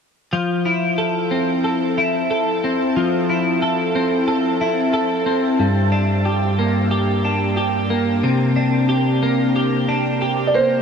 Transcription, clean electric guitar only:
0.33 F3
0.66 E4
0.98 A4
1.31 C4
1.64 A4
1.98 E4
2.31 A4
2.64 C4
2.96 F3
3.30 E4
3.62 A4
3.95 C4
4.28 A4
4.61 E4
4.93 A4
5.26 C4
5.59 G2
5.92 D4
6.25 G4
6.59 A#3
6.91 G4
7.25 D4
7.57 G4
7.90 A#3
8.23 C3
8.56 D4
8.89 G4
9.23 A#3
9.56 G4
9.89 D4
10.22 G4
10.54 A#3

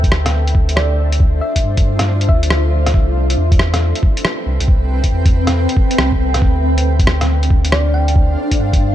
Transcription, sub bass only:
Already playing: D2
1.64 G2
2.29 D2
2.94 C2
3.38 E2
4.46 C2
4.61 C2
5.12 E2
5.99 C2
6.42 D2
8.59 G2

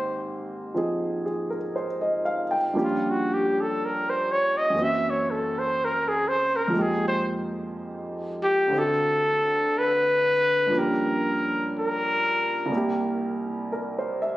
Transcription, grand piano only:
Already playing: G#2 D#3 A#3 C4 G4
0.74 F3 C4 D#4 G#4
1.26 G#4
1.50 A#4
1.76 C5
2.01 D#5
2.25 F5
2.51 G5
2.73 G2 F3 A#3 C#4
2.79 G4
4.70 F#2 E3
4.75 A#3 C4
4.81 F#4
6.68 F2 F3 G#3
6.74 A#3 D#4
6.79 G4
8.67 D2 D3
8.73 C4 E4
8.78 F#4
10.67 G2 F3
10.72 A#3 C#4
10.78 G4
12.66 C2 C3
12.72 A#3 E4
12.77 G4
13.72 A#4
13.99 C5
14.22 E5

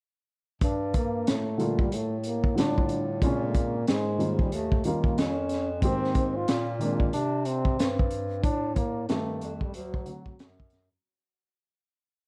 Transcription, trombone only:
0.63 D4
0.97 A#3
1.29 A3
1.81 G3
1.95 A3
2.19 A3
2.26 A#3
2.58 D4
3.23 C#4
3.49 A3
3.56 A#3
3.88 G#3
4.42 G3
4.54 A3
4.86 A#3
5.19 C#4
5.83 C4
6.36 F4
7.14 D4
7.46 C4
8.43 D4
8.75 A#3
9.09 A3
9.63 G3
9.76 F#3

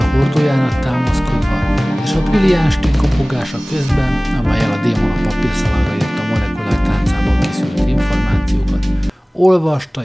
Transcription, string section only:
Already playing: D4 A4 C5 F5
1.07 D#3 A#4 D5 G5

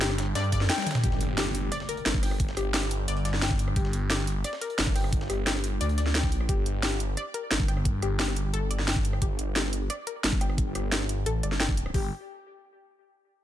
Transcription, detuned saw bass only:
Already playing: G1
0.35 G2
0.52 G2
1.03 G1
1.21 G1
2.06 G1
2.57 G1
3.08 G1
3.76 G1
3.93 G1
4.79 G1
5.30 G1
5.81 D2
6.49 G1
6.66 G1
7.51 G1
8.02 G1
8.54 G1
9.22 G1
9.39 G1
10.24 G1
10.75 G1
11.26 A1
11.43 G1
11.94 G1

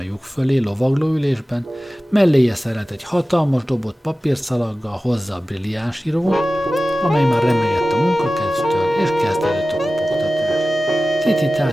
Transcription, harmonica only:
6.32 G#4 A#4 C#5
6.72 C#5
7.10 A#4
8.26 C#5
8.65 A#4
9.42 G#4 B4 D#5
9.80 D#5

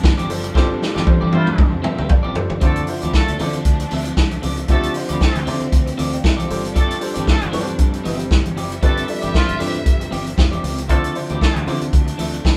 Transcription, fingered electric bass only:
0.04 G1
0.30 F#1
0.56 G1
0.96 G1
1.22 G1
1.33 G2
1.59 G2
1.73 F2
1.99 D2
2.10 G1
2.25 A1
2.51 G1
2.62 D2
3.03 D2
3.29 D2
3.40 D3
3.66 D2
3.92 D2
4.17 C2
4.44 C#2
4.69 D2
5.10 D2
5.36 D2
5.47 D3
5.73 D2
5.99 D2
6.25 C2
6.51 G1
7.17 G1
7.43 G1
7.55 G2
7.80 G2
8.06 G1
8.31 G1
8.58 F#1
8.83 G1
9.24 G1
9.50 G1
9.61 G2
9.87 G1
10.12 G1
10.38 F1
10.64 C#2
10.90 D2
11.30 D2
11.56 D2
11.67 D3
11.93 D2
12.19 D2
12.45 C2

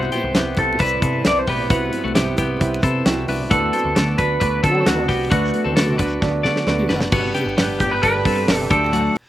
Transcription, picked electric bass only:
0.24 C2
0.36 C2
0.58 C2
0.80 C2
1.02 C3
1.26 C2
1.48 B1
1.71 C2
2.05 C2
2.16 C2
2.38 C2
2.61 C2
2.83 C3
3.06 C2
3.28 C2
3.51 D2
3.85 D2
3.97 D2
4.19 D2
4.42 D2
4.64 D3
4.87 D2
5.09 C2
5.32 D2
5.66 D2
5.77 D2
5.99 D2
6.22 D2
6.45 D3
6.67 D2
6.90 F#1
7.13 G1
7.46 G1
7.58 G1
7.80 G1
8.04 G1
8.25 G2
8.49 G1
8.71 D2

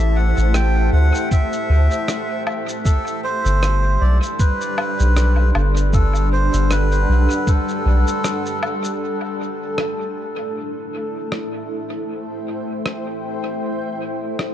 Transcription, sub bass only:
Already playing: A1
0.37 A1
0.93 D2
1.69 D2
3.45 G1
4.01 B1
5.00 B1
5.55 G1
6.53 G1
7.09 B1
7.86 B1

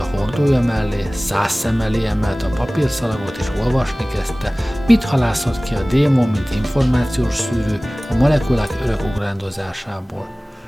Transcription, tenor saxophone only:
Already playing: C4
0.19 D4
0.35 C4
1.66 D4
1.95 C4
2.25 E4
2.54 E4
3.13 D4
3.72 E4
3.88 G4
4.47 E4
4.89 F4
5.77 A4
6.37 D4
6.66 C4
6.95 E4
7.24 E4
7.83 D4
8.13 E4
8.42 G4
8.72 E4
9.01 D4

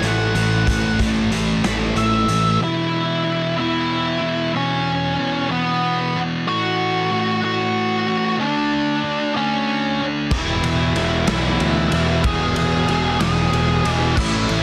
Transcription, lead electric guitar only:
0.07 F#5
1.65 B5
1.98 E5
2.63 E4 E5
3.60 E4 E5
4.56 C#4 C#5
5.51 B3 B4
6.48 F#4 F#5
7.44 F#4 F#5
8.40 D4 D5
9.36 C#4 C#5
10.32 E4 E5
11.28 E4 E5
12.26 G#4 G#5
13.22 G#4 G#5
13.92 F#5
14.19 E4 E5

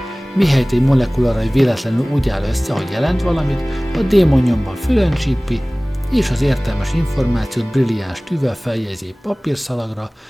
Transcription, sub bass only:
0.42 D1
1.01 F1
2.18 F1
2.48 C2
3.07 A1
3.36 F1
4.24 C2
4.83 C2
5.13 A1
5.42 F1
5.71 G1

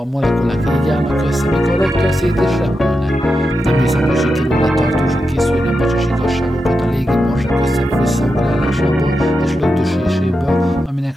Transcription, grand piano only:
0.23 A#2 C#4 F4 G#4 A#4
0.66 C#4 F4 G#4 A#4
1.10 C#4 F4 G#4 C5
1.52 C#4 F4 G#4 A#4
1.95 C#4 E4 F#4 A#4
2.38 C#4 E4 F#4 A#4
2.80 C#4 E4 F#4 C#5
3.23 C#4 E4 F#4 A#4
3.65 B2 B3 D#4 F#4 A#4
4.09 B3 D#4 F#4 C#5
4.51 C4 D#4 F4 A4
4.94 C4 D#4 F4 A4
5.37 A#3 C#4 F4 A#4
5.80 A#3 C#4 F4 C#5
6.23 A3 C4 F4 A4
6.65 A3 C4 F4 A4
7.07 A#2 A#3 C#4 F4 G#4
7.50 A#3 C#4 F4 A#4
7.93 A#2 A#3 D4 F4 G#4
8.35 A#3 D4 F4 G#4
8.79 D#3 C#4 D#4 F#4 A#4
9.20 C#4 D#4 F#4 A#4
9.62 D#4 F4 F#4 A4
9.91 D#4 C5
10.06 F#4 D#5
10.33 A4 F5
10.48 A#3 C#4 F4 A#4

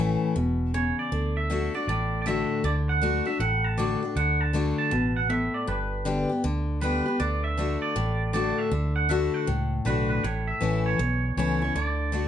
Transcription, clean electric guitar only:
Already playing: E5
0.74 C#5
0.99 D5
1.37 E5
1.75 D5
1.88 D5
2.22 D5
2.27 E5
2.65 D5
2.89 F#5
3.27 E5
3.40 F#5
3.64 A5
3.78 D5
4.17 F#5
4.41 A5
4.78 A5
5.17 F#5
5.30 E5
5.54 D5
5.68 B4
6.82 B4
7.06 B4
7.20 D5
7.44 E5
7.82 D5
8.34 D5
8.58 E5
8.96 F#5
9.10 E5
9.34 F#5
9.86 B4
10.10 B4
10.24 C#5
10.48 E5
10.86 C#5
11.38 C#5
11.62 C#5
11.76 D5

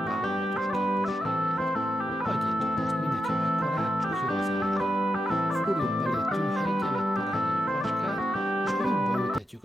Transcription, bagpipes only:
0.07 F#4
0.24 G4
0.57 C5
0.70 B4 D5
1.04 D5 E5
1.21 A4 E5
1.58 C5
1.75 A4
2.00 G4
2.09 G4
2.21 B4
2.25 A4
3.24 A4 B4
3.62 C5
3.77 A4
4.04 G4
4.12 F#4
4.28 G4
4.62 A4
4.76 B4 D5
5.14 G4
5.26 A4 B4
5.50 D5
5.55 C5
5.64 E5
5.79 D5
6.06 C5
6.14 E5
6.28 D5 F#5
6.56 C5
6.66 B4
6.82 A4
6.95 A4 B4
7.16 G4
7.33 A4
7.67 C5
7.81 A4 D5
8.08 G4
8.18 F#4
8.34 G4
8.68 C5
8.80 B4 D5
9.15 D5 E5
9.30 A4 E5

